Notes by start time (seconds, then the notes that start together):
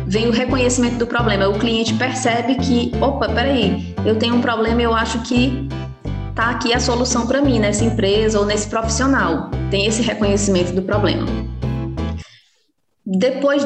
Already playing: C2
0.15 C3 G3 C4 E4 G4
0.48 G1 C3 G3 C4 E4 G4
0.85 C3 G3 C4 E4 G4
1.19 C2 C3 E3 A3 E4 A4
1.53 C3 E3 A3 E4 A4
1.88 A2 C3 E3 A3 E4 A4
2.24 C3 E3 A3 E4 A4
2.58 F2 F3 A3 C4 F4 A4
2.93 D2 F3 A3 C4 F4 A4
3.28 E2 F3 A3 C4 F4 A4
3.62 F2 F3 A3 C4 F4 A4
3.97 G2 D3 G3 B3 D4 G4
4.32 D3 G3 B3 D4 G4
4.66 D2 D3 G3 B3 D4 G4
5.01 D3 G3 B3 D4 G4
5.36 C2 C3 G3 B3 E4 G4
5.70 C3 G3 B3 E4 G4
6.05 G1 C3 G3 B3 E4 G4
6.41 C3 G3 B3 E4 G4
6.75 D2 D3 A3 C4 F#4 A4
7.10 D3 A3 C4 F#4 A4
7.44 B1 D3 A3 C4 F#4 A4
7.78 A1 D3 A3 C4 F#4 A4
8.14 G1 G3 B3 D4 A4
8.50 G3 B3 D4 A4
8.84 D2 G3 B3 D4 A4
9.19 G3 B3 D4 A4
9.52 C2 C3 G3 B3 E4 G4
9.89 C3 G3 B3 E4 G4
10.22 G1 C3 G3 B3 E4 G4
10.57 C3 G3 B3 E4 G4
10.92 A1 E3 A3 C4 E4 B4
11.27 B1 E3 A3 C4 E4 B4
11.62 C2 E3 A3 C4 E4 B4
11.97 E2 E3 A3 C4 E4 B4
12.19 E2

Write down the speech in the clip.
vem o reconhecimento do problema. O cliente percebe que, opa, peraí, eu tenho um problema eu acho que está aqui a solução para mim, nessa empresa ou nesse profissional. Tem esse reconhecimento do problema. Depois